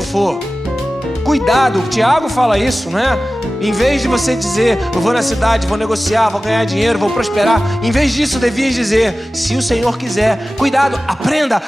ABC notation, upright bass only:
X:1
M:3/4
L:1/8
Q:"Swing" 1/4=159
K:C
V:1 name="Upright bass" clef=bass
A,,, z ^C,,2 ^B,,,2 | D,, z A,,2 B,, z | _B,,2 F,,2 D,,2 | C,,2 B,,,2 ^C,,2 |
C,,2 _B,,,2 C,,2 | F,,2 G,,2 A,,2 | E,,2 F,, z G,, z | C,,2 D,,2 _E,,2 |
E,,2 ^G,,2 B,,2 | A,,2 G,,2 E,,2 |]